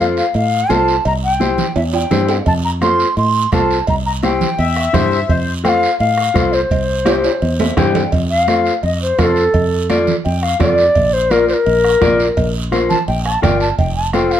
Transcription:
Already playing: F2
0.00 F4 A4 C5, cowbell, high conga, short guiro
0.17 F5, short guiro
0.34 A2 F5, cowbell, high conga, long guiro
0.69 C2 F4 A4 C5 A5, cowbell, high conga, low timbale, short guiro
0.88 short guiro
1.05 C2 A#5, cowbell, high conga, long guiro
1.24 G5
1.40 E4 G4 C5, cowbell, high conga, short guiro
1.58 low conga, short guiro
1.76 E2 E5, cowbell, high conga, high timbale, long guiro
1.93 G5, high timbale
2.11 G2 E4 G4 C5, cowbell, high conga, low conga, low timbale, short guiro
2.29 G5, low timbale, short guiro
2.46 F2 A5, bombo low, cowbell, high conga, long guiro
2.65 A#5
2.82 F4 A4 C5 C6, bombo rim, cowbell, high conga, short guiro
3.00 short guiro
3.17 A2 C6, cowbell, high conga, long guiro
3.52 C2 F4 A4 C5 A5, bombo low, bombo rim, cowbell, high conga, short guiro
3.71 short guiro
3.87 C2 A#5, bombo low, cowbell, high conga, long guiro
4.06 A#5
4.23 E4 G4 C5 G5, bombo rim, cowbell, high conga, short guiro
4.41 low conga, short guiro
4.59 E2 E5, cowbell, high conga, long guiro
4.76 bombo rim
4.93 G2 E4 G4 C5, bombo low, bombo rim, cowbell, high conga, low conga, low timbale, short guiro
5.12 short guiro
5.29 F2 C5, bombo low, cowbell, high conga, long guiro
5.64 F4 A4 C5 G5, bombo rim, cowbell, high conga, short guiro
5.68 F5
5.83 short guiro
5.99 A2 F5, cowbell, high conga, long guiro
6.18 bombo rim
6.34 C2 F4 A4 C5, bombo low, bombo rim, cowbell, high conga, short guiro
6.53 C5, short guiro
6.71 C2, bombo low, cowbell, high conga, long guiro
7.05 E4 G4 C5, bombo rim, cowbell, high conga, high timbale, short guiro
7.24 high timbale, short guiro
7.42 E2, cowbell, high conga, long guiro
7.60 E5, high conga, low timbale
7.77 G2 E4 G4 C5 G5, bombo low, bombo rim, cowbell, low conga, low timbale, short guiro
7.95 low conga, low timbale, short guiro
8.12 F2, bombo low, cowbell, high conga, long guiro
8.30 F5
8.48 F4 A4 C5, bombo rim, cowbell, high conga, short guiro
8.66 short guiro
8.83 F2 D#5, cowbell, high conga, long guiro
9.02 C5
9.19 F2 F4 A4 A#4 C5, bombo low, bombo rim, cowbell, high conga, low timbale, short guiro
9.23 A4
9.36 short guiro
9.54 F2, bombo low, cowbell, high conga, long guiro
9.89 F4 A4 D5, bombo rim, cowbell, high conga, short guiro
10.07 low conga, short guiro
10.25 F2 G5, cowbell, high conga, long guiro
10.43 F5, bombo rim
10.60 F2 F4 A4 D5, bombo low, bombo rim, cowbell, high conga, low conga, low timbale, short guiro
10.78 short guiro
10.95 A#1, bombo low, cowbell, high conga, long guiro
11.13 C5
11.31 F4 A#4 D5, bombo rim, cowbell, high conga, short guiro
11.49 C5, short guiro
11.54 A#4
11.66 A#1, cowbell, high conga, long guiro
11.84 bombo rim
12.01 A#1 F4 A#4 D5, bombo low, bombo rim, cowbell, high conga, low timbale, short guiro
12.20 short guiro
12.37 A#1, bombo low, cowbell, high conga, long guiro
12.72 F4 A#4 C5, bombo rim, cowbell, high conga, short guiro
12.90 A5, low conga, short guiro
13.08 A#1 G5, cowbell, high conga, long guiro
13.25 A5, bombo rim
13.42 G1 F4 A#4 D5 G5, bombo low, bombo rim, cowbell, high conga, low conga, low timbale, short guiro
13.61 A5, short guiro
13.78 F1 G5, bombo low, cowbell, high conga, long guiro
13.96 A5
14.13 F4 A4 C5 G5, bombo rim, cowbell, high conga, short guiro
14.31 F5, short guiro

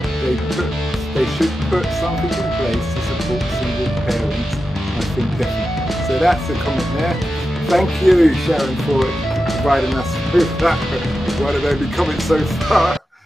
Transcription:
0.03 D2 D3 A3 D4 A4, kick, floor tom
0.25 D2 D3 A3
0.38 floor tom
0.48 D2 D3 A3, snare
0.60 floor tom
0.71 D2 D3 A3 D4
0.94 D2 D3 A3, kick, floor tom
1.16 D3 A3 D4, floor tom
1.27 floor tom
1.37 D2 D3 A3
1.41 snare
1.60 D2 D3 A3, floor tom, mid tom
1.73 mid tom
1.83 A1 A2 E3 A3 E5, kick, floor tom
2.05 A1 A2 E3 F#5
2.18 floor tom
2.28 A1 A2 E3 E5, snare
2.40 floor tom
2.50 A1 A2 E3 A3
2.63 D5
2.73 E2 A2 E3 C#5, kick, floor tom
2.95 A1 A2 E3 A3, floor tom
3.07 C#5, floor tom
3.18 F#1 A2 E3 D5, snare
3.40 G1 G2 D3 G3, kick, floor tom, mid tom
3.52 E5, mid tom
3.62 G1 G2 D3 G3 D5, floor tom
3.86 G1 G2 D3, mid tom
3.97 floor tom
4.08 G1 G2 D3, snare
4.20 floor tom
4.30 G1 G2 D3 G3
4.53 G1 G2 D3, kick, floor tom, mid tom
4.74 G2 D3 G3, floor tom
4.88 floor tom
4.96 G1 G2 D3, snare
5.10 floor tom
5.19 G1 G2 D3, floor tom
5.32 mid tom
5.42 A1 A2 E3 A3 E5, kick, floor tom
5.62 A1 A2 E3 F#5
5.77 floor tom
5.86 A1 A2 E3 E5, snare
6.00 floor tom
6.08 A1 A2 E3 A3
6.21 D5
6.31 E2 A2 E3 C#5, kick, floor tom
6.54 A1 A2 E3 A3, floor tom
6.65 E5, floor tom
6.75 A1 A2 E3 C#5, snare
6.97 E2 A2 E3, floor tom, mid tom
7.10 B4, mid tom
7.20 D2 D3 A3 D4 A4, kick, floor tom
7.43 D2 D3 A3
7.56 floor tom
7.66 D2 D3 A3, snare
7.78 floor tom
7.88 D2 D3 A3 D4
8.11 D2 D3 A3, kick, floor tom
8.33 D3 A3 D4, floor tom
8.46 floor tom
8.55 D2 D3 A3, snare
8.78 D2 D3 A3, floor tom, mid tom
8.91 mid tom
9.00 A1 A2 E3 A3 C#5, kick, floor tom
9.24 A1 A2 E3 E5
9.36 floor tom
9.46 A1 A2 E3, snare
9.59 floor tom
9.68 A1 A2 E3 A3
9.78 D5
9.91 E2 A2 E3 C#5, kick, floor tom
10.13 A1 A2 E3 A3 C#5, floor tom
10.26 floor tom
10.34 A1 A2 E3
10.39 snare
10.59 E1 E3 G#3 B3, kick, floor tom, mid tom
10.69 C#5, mid tom
10.80 E1 E3 G#3 B3 B4, floor tom
11.03 E1 E3 G#3, mid tom
11.15 floor tom
11.25 E1 E3 G#3, snare
11.38 floor tom
11.48 E1 E3 G#3 B3
11.71 E1 E3 G#3, kick, floor tom, mid tom
11.92 E2 E3 G#3 B3, floor tom
12.06 floor tom
12.14 E1 E3 G#3
12.19 snare
12.29 floor tom
12.37 E1 E3 G#3, floor tom
12.51 mid tom
12.60 D2 D3 D5, kick, floor tom, crash
12.83 D2 D3

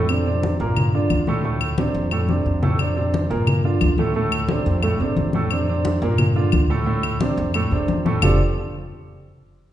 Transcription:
Already playing: F2
0.09 C3 C4 D4, high conga, claves
0.26 C3 C4 D4, high conga
0.43 high conga
0.60 G2 A#2 A#3 A#4, high conga
0.77 high conga, low conga, claves
0.94 D3 D4 F4, high conga
1.10 D2, high conga, claves
1.27 A2 A3 A4, high conga
1.44 A2 A3 A4, high conga
1.61 high conga, claves
1.78 C3 C4 D4, high conga
1.94 F2, high conga
2.11 A2 A3 A4, high conga, claves
2.29 C3 C4 D4, high conga
2.46 F2
2.63 A2 A3 A4, low conga
2.79 C3 C4 D4, high conga, claves
2.96 C3 C4 D4, high conga
3.14 high conga
3.30 G2 A#2 A#3 A#4, high conga
3.47 high conga, low conga, claves
3.64 D3 D4 F4, high conga
3.81 D2, high conga, claves
3.98 A2 A3 A4, high conga
4.15 A2 A3 A4, high conga
4.32 high conga, claves
4.49 C3 C4 D4, high conga
4.66 F2, high conga
4.83 A2 A3 A4, high conga, claves
5.00 E2 C3 C4 D4, high conga
5.16 F2, high conga
5.33 A2 A3 A4, high conga
5.51 C3 C4 D4, high conga, claves
5.68 C3 C4 D4, high conga
5.85 high conga
6.02 G2 A#2 A#3 A#4, high conga
6.18 high conga, low conga, claves
6.36 D3 D4 F4, high conga
6.52 D2, high conga, claves
6.70 A2 A3 A4
6.86 A2 A3 A4, high conga
7.03 high conga, claves
7.21 C3 C4 D4, high conga
7.37 F2, high conga
7.54 A2 A3 A4, high conga, claves
7.71 E2 C3 C4 D4, high conga
7.88 F2, high conga
8.06 A2 A3 A4, high conga
8.22 F1 F3 C4 D4 F4 G4 A4, low conga, claves

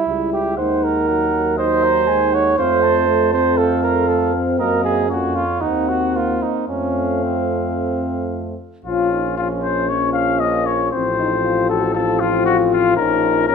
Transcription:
Already playing: E4
0.07 C#2 G3 E4 E5
0.33 G4
0.57 D#2 G#3 D#4 C5 F#5
0.84 A#4
1.08 F#3 F#5
1.33 F#3
1.57 D#4 C5 D#5
1.84 A#5
2.08 G#3 G#5
2.33 C#5 F#5
2.58 F2 A3 C4 C5 F5
2.82 A5
3.08 A3
3.33 C4 C5
3.57 A4 F5
3.83 A#4
4.08 A3 A4
4.35 C4
4.59 F#2 A#3 A#4 D#5
4.84 G#4
5.10 F2 A#3 C#4 F#4 C#5
5.36 F4
5.61 D#2 C4 D#4 F#5
5.89 F#4
6.16 A#3 F4
6.42 D#4
6.68 F2 A3 C4 C#4 F5
7.23 C4
8.85 A#1 F3 C#4 F4
9.12 D#4
9.37 F3 C#4 F4
9.63 C5
9.89 F3 C#4 C#5
10.13 F5
10.40 A#3 D#5
10.66 C#5
10.92 A1 F3 C4 C5
11.19 D#4
11.45 F4
11.70 F#4 A4
11.94 F3 C4 F4 A4
12.20 F4
12.46 F#4
12.73 F4
12.97 A#1 F3 C#4 D#4 A#4
13.48 F3 C#4 A#4

